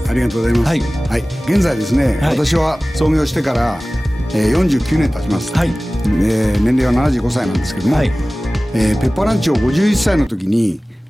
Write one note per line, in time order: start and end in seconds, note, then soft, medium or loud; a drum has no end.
0.00 0.90 D#3 medium
0.00 3.76 A#4 medium
0.00 10.27 D6 medium
0.04 0.90 C4 medium
0.04 0.24 D4 loud
0.04 0.24 D#4 medium
0.04 0.24 A#4 loud
0.04 0.91 A#4 medium
0.04 0.91 D5 medium
0.04 kick loud
0.04 closed hi-hat medium
0.19 0.27 C2 medium
0.30 open hi-hat loud
0.43 0.52 C2 medium
0.43 0.62 D4 medium
0.43 0.62 D#4 medium
0.43 0.62 A#4 medium
0.43 closed hi-hat soft
0.55 kick loud
0.55 snare loud
0.55 closed hi-hat medium
0.69 closed hi-hat soft
0.80 0.90 C2 loud
0.80 0.94 D4 medium
0.80 0.94 D#4 medium
0.80 0.94 A#4 loud
0.80 open hi-hat loud
0.93 1.26 C2 loud
0.93 2.02 D#3 medium
0.93 2.02 C4 medium
0.93 2.03 A#4 medium
0.93 2.03 D5 medium
0.93 closed hi-hat soft
1.05 muted clean electric guitar stroke loud
1.05 kick loud
1.05 closed hi-hat medium
1.19 muted clean electric guitar stroke soft
1.19 closed hi-hat soft
1.30 1.41 C3 medium
1.30 open hi-hat loud
1.44 muted fingered electric bass stroke soft
1.44 closed hi-hat soft
1.55 1.66 G2 medium
1.55 1.80 D4 medium
1.55 1.81 D#4 medium
1.55 1.81 A#4 medium
1.55 kick loud
1.55 snare loud
1.55 closed hi-hat medium
1.69 snare soft
1.69 closed hi-hat soft
1.80 open hi-hat loud
1.94 2.03 C2 medium
1.94 closed hi-hat soft
2.05 2.19 D#3 loud
2.05 2.19 C4 medium
2.05 2.24 D4 loud
2.05 2.19 D4 medium
2.05 2.25 D#4 medium
2.05 2.25 A#4 loud
2.05 2.19 A#4 loud
2.05 kick loud
2.05 closed hi-hat medium
2.19 2.27 C2 medium
2.31 open hi-hat loud
2.44 2.52 C2 medium
2.44 2.62 D4 medium
2.44 2.62 D#4 medium
2.44 2.62 G4 loud
2.44 closed hi-hat soft
2.55 kick loud
2.55 snare loud
2.55 closed hi-hat medium
2.69 closed hi-hat soft
2.80 2.91 C2 loud
2.80 2.94 D4 medium
2.80 2.94 D#4 medium
2.80 2.94 A#4 medium
2.80 open hi-hat loud
2.93 3.26 C2 medium
2.93 3.05 D#3 medium
2.93 3.05 C4 medium
2.93 3.05 D4 medium
2.93 3.06 A#4 loud
2.93 closed hi-hat soft
3.05 muted clean electric guitar stroke loud
3.05 kick loud
3.05 closed hi-hat medium
3.19 muted clean electric guitar stroke soft
3.19 closed hi-hat soft
3.30 3.41 C3 medium
3.30 open hi-hat loud
3.44 muted fingered electric bass stroke soft
3.44 snare soft
3.44 closed hi-hat soft
3.55 3.65 G2 medium
3.55 3.79 D4 medium
3.55 3.80 D#4 medium
3.55 3.80 A#4 medium
3.55 kick loud
3.55 snare loud
3.55 closed hi-hat medium
3.69 closed hi-hat soft
3.80 3.94 F3 medium
3.80 3.94 A#3 medium
3.80 4.30 D4 medium
3.80 3.94 D4 medium
3.80 4.30 G#4 medium
3.80 10.27 A#4 medium
3.80 4.31 A#4 loud
3.80 3.94 A#4 medium
3.80 10.27 G#5 medium
3.80 muted fingered electric bass stroke soft
3.80 open hi-hat loud
3.94 4.02 A#1 medium
3.94 closed hi-hat medium
4.05 4.91 F3 medium
4.05 4.91 A#3 medium
4.05 4.91 D4 medium
4.05 4.92 G#4 medium
4.05 kick loud
4.05 closed hi-hat medium
4.19 4.27 A#1 medium
4.19 muted conga soft
4.19 low conga medium
4.30 open hi-hat loud
4.44 4.52 A#1 medium
4.44 4.62 D4 medium
4.44 4.62 G#4 medium
4.44 4.62 A#4 medium
4.44 closed hi-hat soft
4.55 kick loud
4.55 snare loud
4.55 closed hi-hat medium
4.69 closed hi-hat soft
4.69 muted conga medium
4.80 4.90 A#1 loud
4.80 4.94 D4 medium
4.80 4.94 G#4 medium
4.80 4.94 C5 loud
4.80 open hi-hat loud
4.80 high conga medium
4.93 5.26 A#1 loud
4.93 6.02 F3 medium
4.93 6.02 A#3 medium
4.93 6.03 D4 medium
4.93 6.03 G#4 medium
4.93 closed hi-hat soft
5.05 muted clean electric guitar stroke loud
5.05 kick loud
5.05 closed hi-hat medium
5.05 muted conga medium
5.19 muted clean electric guitar stroke soft
5.19 closed hi-hat soft
5.30 5.40 A#2 medium
5.30 open hi-hat loud
5.44 muted fingered electric bass stroke soft
5.44 closed hi-hat soft
5.55 5.66 F2 medium
5.55 5.80 D4 medium
5.55 5.81 G#4 medium
5.55 5.81 A#4 medium
5.55 kick loud
5.55 snare loud
5.55 closed hi-hat medium
5.55 muted conga medium
5.69 snare soft
5.69 closed hi-hat soft
5.69 high conga medium
5.69 low conga medium
5.80 open hi-hat loud
5.93 6.02 A#1 medium
5.93 closed hi-hat medium
5.93 muted conga soft
5.93 high conga medium
6.05 6.19 F3 loud
6.05 6.19 A#3 medium
6.05 6.25 D4 loud
6.05 6.19 D4 medium
6.05 6.25 G#4 medium
6.05 6.19 G#4 loud
6.05 6.25 C5 loud
6.05 kick loud
6.05 closed hi-hat medium
6.19 6.27 A#1 medium
6.30 open hi-hat loud
6.43 6.52 A#1 medium
6.43 6.62 D4 medium
6.43 6.62 G#4 medium
6.43 6.62 C5 medium
6.43 closed hi-hat soft
6.43 muted conga medium
6.55 kick loud
6.55 snare loud
6.55 closed hi-hat medium
6.69 closed hi-hat soft
6.80 6.90 A#1 loud
6.80 6.94 D4 medium
6.80 6.94 G#4 medium
6.80 6.94 A#4 loud
6.80 open hi-hat loud
6.80 muted conga soft
6.94 7.26 A#1 loud
6.94 7.05 F3 medium
6.94 7.05 A#3 medium
6.94 7.06 D4 medium
6.94 7.06 G#4 loud
6.94 closed hi-hat medium
7.05 muted clean electric guitar stroke loud
7.05 kick loud
7.05 closed hi-hat medium
7.19 muted clean electric guitar stroke soft
7.19 closed hi-hat soft
7.30 7.41 A#2 medium
7.30 open hi-hat loud
7.30 muted conga medium
7.43 7.77 F3 loud
7.43 7.78 A#3 medium
7.43 7.78 D4 medium
7.43 7.78 G#4 loud
7.43 muted fingered electric bass stroke soft
7.43 snare soft
7.43 closed hi-hat medium
7.55 7.66 F2 medium
7.55 7.80 D4 medium
7.55 7.80 G#4 medium
7.55 7.81 A#4 medium
7.55 kick loud
7.55 snare loud
7.55 closed hi-hat medium
7.69 closed hi-hat soft
7.69 muted conga soft
7.69 high conga medium
7.80 8.02 F3 medium
7.80 8.03 A#3 medium
7.80 8.03 D4 medium
7.80 8.03 G#4 medium
7.80 muted fingered electric bass stroke soft
7.80 open hi-hat loud
7.94 8.02 A#1 medium
7.94 closed hi-hat medium
8.04 8.90 F3 medium
8.04 8.91 A#3 medium
8.04 8.24 D4 loud
8.04 8.91 D4 medium
8.04 8.24 G#4 medium
8.04 8.91 G#4 medium
8.04 8.24 A#4 loud
8.04 kick loud
8.04 closed hi-hat medium
8.19 8.27 A#1 loud
8.19 muted conga medium
8.19 low conga medium
8.30 open hi-hat loud
8.44 8.53 A#1 medium
8.44 8.62 D4 medium
8.44 8.62 G#4 medium
8.44 8.62 C5 medium
8.44 closed hi-hat medium
8.55 kick loud
8.55 snare loud
8.55 closed hi-hat medium
8.55 muted conga medium
8.68 closed hi-hat soft
8.80 8.90 A#1 loud
8.80 8.94 D4 medium
8.80 8.94 G#4 medium
8.80 8.94 A#4 loud
8.80 open hi-hat loud
8.80 high conga medium
8.93 9.26 A#1 loud
8.93 10.02 F3 medium
8.93 10.03 A#3 medium
8.93 10.03 D4 medium
8.93 10.03 G#4 loud
8.93 closed hi-hat medium
9.05 muted clean electric guitar stroke loud
9.05 kick loud
9.05 closed hi-hat medium
9.05 muted conga medium
9.19 muted clean electric guitar stroke soft
9.19 closed hi-hat soft
9.30 9.40 A#2 medium
9.30 open hi-hat loud
9.44 muted fingered electric bass stroke soft
9.44 closed hi-hat medium
9.44 muted conga soft
9.55 9.66 F2 medium
9.55 9.80 D4 medium
9.55 9.80 G#4 medium
9.55 9.81 C5 medium
9.55 kick loud
9.55 snare loud
9.55 closed hi-hat medium
9.69 snare soft
9.69 closed hi-hat soft
9.69 high conga medium
9.69 low conga medium
9.80 open hi-hat loud
9.94 10.02 A#1 loud
9.94 closed hi-hat medium
9.94 muted conga medium
9.94 high conga medium
10.05 10.19 F3 loud
10.05 10.19 A#3 medium
10.05 10.25 D4 loud
10.05 10.19 D4 medium
10.05 10.25 G#4 medium
10.05 10.19 G#4 loud
10.05 10.25 A#4 loud
10.05 kick loud
10.05 closed hi-hat medium
10.19 10.27 A#1 loud
10.19 closed hi-hat soft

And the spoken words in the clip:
ありがとうございます、はい。現在ですね、私は創業してから えー、49年経ちます、はい。えー、年齢は75歳なんですけども、はい、えー、ペッパーランチを51歳の時に